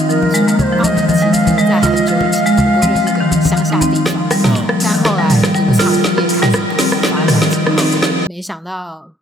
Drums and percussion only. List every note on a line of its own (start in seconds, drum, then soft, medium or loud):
0.10 shaker soft
0.22 muted conga soft
0.35 shaker medium
0.48 shaker soft
0.59 muted conga soft
0.59 low conga medium
0.59 shaker soft
0.84 high conga medium
0.84 shaker medium
0.97 muted conga soft
0.97 shaker soft
1.08 high conga medium
1.08 shaker soft
1.33 muted conga soft
1.33 shaker medium
1.47 high conga medium
1.47 shaker soft
1.58 shaker soft
1.82 muted conga medium
1.82 high conga medium
1.82 low conga medium
1.82 shaker medium
1.97 shaker soft
2.08 shaker soft
2.20 muted conga medium
2.33 shaker medium
2.46 shaker soft
2.57 muted conga soft
2.57 low conga medium
2.57 shaker soft
2.82 high conga medium
2.82 shaker medium
2.95 muted conga soft
2.95 shaker soft
3.07 shaker soft
3.31 muted conga soft
3.31 high conga medium
3.31 shaker medium
3.45 high conga medium
3.45 shaker soft
3.57 shaker soft
3.81 muted conga medium
3.81 high conga medium
3.81 shaker medium
3.95 shaker soft
4.06 kick loud
4.06 snare soft
4.06 shaker soft
4.31 cross-stick loud
4.31 open hi-hat medium
4.31 shaker medium
4.44 snare soft
4.44 mid tom medium
4.44 shaker medium
4.55 kick loud
4.55 shaker soft
4.69 cross-stick medium
4.80 open hi-hat medium
4.80 shaker medium
4.94 shaker medium
5.05 kick loud
5.05 cross-stick medium
5.05 snare medium
5.05 shaker soft
5.30 mid tom medium
5.30 open hi-hat medium
5.30 shaker medium
5.43 cross-stick medium
5.43 snare soft
5.43 shaker medium
5.54 kick loud
5.54 shaker soft
5.68 mid tom medium
5.79 cross-stick medium
5.79 snare medium
5.79 open hi-hat medium
5.79 shaker medium
5.94 shaker medium
6.04 kick loud
6.04 snare medium
6.04 shaker soft
6.18 cross-stick medium
6.29 open hi-hat medium
6.29 shaker loud
6.43 snare medium
6.43 mid tom medium
6.43 shaker medium
6.54 kick loud
6.54 cross-stick loud
6.54 shaker soft
6.79 snare medium
6.79 open hi-hat medium
6.79 shaker medium
6.92 cross-stick medium
6.92 shaker medium
7.03 kick loud
7.03 snare medium
7.03 shaker soft
7.28 cross-stick medium
7.28 mid tom medium
7.28 open hi-hat medium
7.28 shaker medium
7.42 snare medium
7.42 shaker medium
7.53 kick loud
7.53 shaker soft
7.67 cross-stick medium
7.78 snare medium
7.78 open hi-hat medium
7.78 shaker loud
7.92 shaker medium
8.03 kick loud
8.03 snare medium
8.03 shaker soft